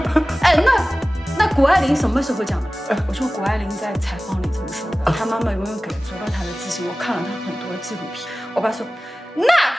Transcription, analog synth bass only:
\new Staff \with { instrumentName = "Analog synth bass" } { \clef bass \time 4/4 \key b \minor \tempo 4 = 123 r8 e,16 b,,16 r8 e,16 e,16 r16 e,16 e,16 e,16 r8 e,16 e,16 | r1 | r1 | r1 |
r1 | }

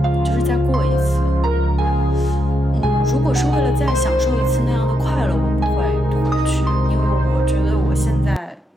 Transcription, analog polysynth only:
\new Staff \with { instrumentName = "Analog polysynth" } { \time 4/4 \key aes \mixolydian \tempo 4 = 86 f'4 c''4 bes'8 aes'4 r8 | aes'8. ges'16 aes'8 c''2 r8 | aes'4 ees''8 c''2 r8 | }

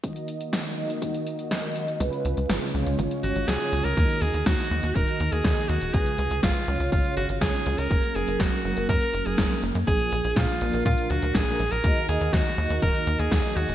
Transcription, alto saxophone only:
\new Staff \with { instrumentName = "Alto saxophone" } { \time 4/4 \key ees \minor \tempo 4 = 122 r1 | r2 r8 ges'8 aes'8. bes'16~ | bes'8 aes'8 ges'4 bes'8. aes'8. ges'8 | aes'4 f'4 f'8 ges'8 aes'8. bes'16~ |
bes'8 aes'8 ges'4 bes'8. aes'8. r8 | aes'4 f'4 f'8 ges'8 aes'8. bes'16~ | bes'8 aes'8 ges'4 bes'8. aes'8. ges'8 | }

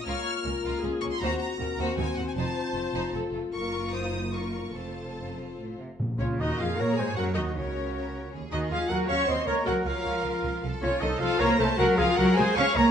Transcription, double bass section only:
\new Staff \with { instrumentName = "Double bass section" } { \clef bass \time 3/4 \key bes \dorian \tempo 4 = 155 des,8 r8 des,8 des,8 des,8 des,8 | \key bes \minor ees,8 r8 ees,8 ees,8 ees,8 ees,8 | f,,8 r8 f,,8 f,,8 f,,8 f,,8 | ges,,2. |
f,,2~ f,,8 r8 | r8 des,8 ees,8 f,8 bes,8 aes,8 | ges,8 ees,8 des,2 | ees,8 ees,8 ees,8 ees,8 ees,8 ees,8 |
des,8 des,8 des,8 des,8 des,8 des,8 | c,8 c,8 c,8 c,8 c,8 c,8 | des,8 des,8 des,8 des,8 des,8 des,8 | }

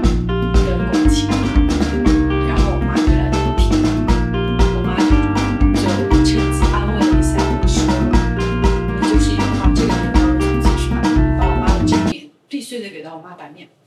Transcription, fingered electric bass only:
\new Staff \with { instrumentName = "Fingered electric bass" } { \clef bass \time 4/4 \key bes \major \tempo 4 = 119 bes,,2 g,,4 d,4 | c,2 c,4 g,,8 a,,8 | bes,,2 g,,4 g,4 | c,2 c,4 c,4 |
bes,,2 g,,4 bes,,4 | c,2 c,4 f,4 | }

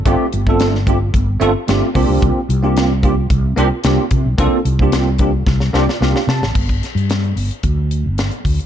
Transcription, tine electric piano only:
\new Staff \with { instrumentName = "Tine electric piano" } { \time 4/4 \key c \major \tempo 4 = 111 << { r1 | r1 | r2 r8 d''8 f''8 a''8 | r1 | } \\ { <a c' d' f' g'>16 r16 <f' g'>16 <a c' d' f' a'>8 r16 <a c' d' f' g'>16 g'16 r8 <a c' d' f' a'>16 g'16 <a c' d' f' g'>16 r16 <bes c' d' f' g'>8~ | <bes c' d' f' g'>16 r16 <f' g'>16 <bes c' d' f' g'>8 r16 <bes c' d' f' g'>16 g'16 r8 <bes c' d' f' g'>16 <f' bes'>16 <bes c' d' f' g'>16 r16 <f' bes'>16 r16 | <bes c' d' f' a'>16 r16 <f' g'>16 <bes c' d' f' g'>8 r16 <bes c' d' f' g'>16 a'16 r8 <bes c' d' f' g'>16 <f' g'>16 <bes c' d' f' g'>16 r16 <f' bes'>16 r16 | r1 | } >> }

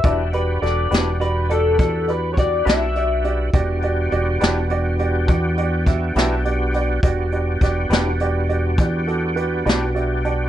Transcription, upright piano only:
\new Staff \with { instrumentName = "Upright piano" } { \time 12/8 \key e \minor \tempo 4. = 69 <fis' g' d''>8 <fis' g' d''>8 <fis' g' a'>8 <fis' g' d''>8 <fis' g' d''>8 <fis' g' d''>8 <fis' g' d''>8 <fis' g' d''>8 <fis' g' d''>8 <fis' g' d''>8 <fis' g' d''>8 <fis' g' d''>8 | <fis' g' d''>8 <fis' g' d''>8 <fis' g' d''>8 <fis' g' d''>8 <fis' g' d''>8 <fis' g' d''>8 <fis' g' d''>8 <fis' g' d''>8 <fis' g' e''>8 <fis' g' e''>8 <fis' g' d''>8 <fis' g' d''>8 | <fis' g' d''>8 <fis' g' d''>8 <fis' g' d''>8 <fis' g' d''>8 <fis' g' d''>8 <fis' g' d''>8 <fis' g' d''>8 <fis' g' a'>8 <fis' g' b'>8 <fis' g' d''>8 <fis' g' d'' e''>8 <fis' g' d'' a''>8 | }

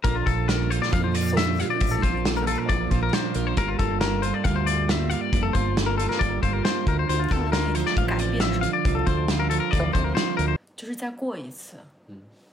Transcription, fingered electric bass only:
\new Staff \with { instrumentName = "Fingered electric bass" } { \clef bass \time 4/4 \key bes \lydian \tempo 4 = 136 bes,,8 bes,,4. f,2 | a,,8 bes,,4. bes,,8 bes,,8 r8 bes,,8 | g,,8 g,,4. d,2 | f,,8 g,,4. g,,8 g,,8 r8 d,8 |
d,8 d,4. a,,2 | c,8 d,4. d,8 d,8 r8 d,8 | }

